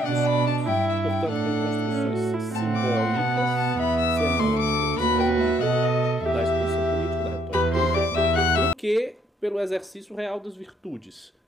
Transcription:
<<
  \new Staff \with { instrumentName = "Violin" } { \time 6/8 \key a \mixolydian \tempo 4. = 97 fis''8 b''8 a''8 g''8 e''8 g''8 | fis''4. r4. | \key e \minor a''8 d'''8 c'''8 a''8 b''8 a''8 | b''8 e'''8 d'''8 c'''8 d'''4 |
b''8 g''8 e''8 fis''8 dis''8 dis''8 | e''2~ e''8 r8 | b''8 c'''8 d'''8 e'''8 fis'''8 e'''8 | }
  \new Staff \with { instrumentName = "Violin" } { \time 6/8 \key a \mixolydian d''4. e''4. | a'2~ a'16 r8. | \key e \minor fis''2. | e''4. a'4. |
b'4. dis''4. | e''2~ e''16 r8. | b'8 c''8 d''8 e''8 fis''8 e''8 | }
  \new Staff \with { instrumentName = "Viola" } { \time 6/8 \key a \mixolydian d'4. e'4. | d'4. cis'8 fis'8 e'8 | \key e \minor c'4. b4.~ | b4. a4. |
fis'4. a'4. | g'2~ g'8 r8 | g'8 g'8 g'8 g'8 g'8 g'8 | }
  \new Staff \with { instrumentName = "Cello" } { \clef bass \time 6/8 \key a \mixolydian b,4. g,4. | a,2~ a,8 r8 | \key e \minor a,4. b,4. | e,4. d,4. |
dis,4. b,4. | e,2~ e,8 r8 | e,4. e,4. | }
>>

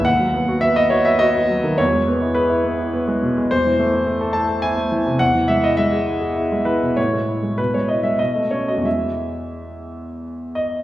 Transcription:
<<
  \new Staff \with { instrumentName = "Grand piano" } { \time 3/4 \key e \major \tempo 4 = 103 fis''4 e''16 dis''16 cis''16 e''16 dis''4 | cis''4 b'4. r8 | c''4. a''8 gis''4 | fis''8 e''16 dis''16 e''4. b'8 |
cis''4 b'16 cis''16 dis''16 e''16 dis''8 cis''16 dis''16 | e''2 r8 dis''8 | }
  \new Staff \with { instrumentName = "Grand piano" } { \time 3/4 \key e \major dis,16 fis16 b16 fis'16 b16 b'16 fis'16 b'16 fis'16 b16 fis16 dis16 | e,16 gis16 b16 e'16 gis'16 e'16 b16 e'16 b16 gis16 b,16 gis16 | e,16 e16 a16 e'16 a16 a'16 e'16 a'16 e'16 a16 e16 c16 | e,16 e16 gis16 e'16 gis16 gis'16 e'16 gis'16 e'16 gis16 e16 b,16 |
a,16 gis16 e'16 gis16 b,16 gis16 e'16 gis16 b,16 a16 cis'16 fis'16 | <e, e gis e'>2. | }
>>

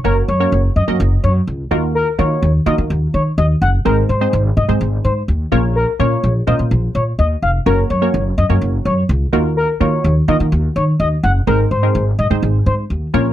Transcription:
<<
  \new Staff \with { instrumentName = "Analog synth lead" } { \time 4/4 \key ees \dorian \tempo 4 = 126 bes'8 des''8. r16 ees''16 r8. des''16 r4 r16 | bes'8 des''8. r16 ees''16 r8. des''16 r16 ees''16 r16 ges''16 r16 | bes'8 c''8. r16 ees''16 r8. c''16 r4 r16 | bes'8 des''8. r16 ees''16 r8. des''16 r16 ees''16 r16 f''16 r16 |
bes'8 des''8. r16 ees''16 r8. des''16 r4 r16 | bes'8 des''8. r16 ees''16 r8. des''16 r16 ees''16 r16 ges''16 r16 | bes'8 c''8. r16 ees''16 r8. c''16 r4 r16 | }
  \new Staff \with { instrumentName = "Synth stab" } { \time 4/4 \key ees \dorian <bes des' ges' bes' des''>8 r16 <bes des' ges' bes' des''>8. r16 <bes des' ges' bes' ees''>4. r16 <bes ees' f' ges' bes'>8~ | <bes ees' f' ges' bes'>16 r16 <bes ees' f' ges' bes'>8. r16 <bes ees' f' ges' bes'>4. r4 | <aes c' ees' aes' c''>8 r16 <aes c' ees' aes' c''>8. r16 <aes c' ees' aes' c''>4. r16 <bes des' f' bes' des''>8~ | <bes des' f' bes' des''>16 r16 <bes des' f' bes' des''>8. r16 <bes des' f' bes' c''>4. r4 |
<bes des' ges' bes' des''>8 r16 <bes des' ges' bes' des''>8. r16 <bes des' ges' bes' des''>4. r16 <bes ees' f' ges' bes'>8~ | <bes ees' f' ges' bes'>16 r16 <bes ees' f' ges' bes'>8. r16 <bes ees' f' ges' bes'>4. r4 | <aes c' ees' aes' c''>8 r16 <aes c' ees' aes' bes'>8. r16 <aes c' ees' aes' c''>4. r16 <bes des' f' bes' des''>8 | }
  \new Staff \with { instrumentName = "Upright bass" } { \clef bass \time 4/4 \key ees \dorian ges,,8 ges,8 ges,,8 ges,16 ges,16 ges,,8 ges,8 des,8 ees,8~ | ees,8 ees8 ees,8 ees16 ees16 ees,8 ees8 ees,8 ges,,8 | aes,,8 aes,8 aes,,8 aes,16 aes,16 aes,,8 aes,8 ees,8 bes,,8~ | bes,,8 bes,8 bes,,8 bes,16 bes,16 bes,,8 bes,8 ees,8 f,,8 |
ges,,8 ges,8 ges,,8 ges,16 ges,16 ges,,8 ges,8 des,8 ees,8~ | ees,8 ees8 ees,8 ees16 ees16 ees,8 ees8 ees,8 ges,,8 | aes,,8 aes,8 aes,,8 aes,16 aes,16 aes,,8 aes,8 ees,8 bes,,8 | }
>>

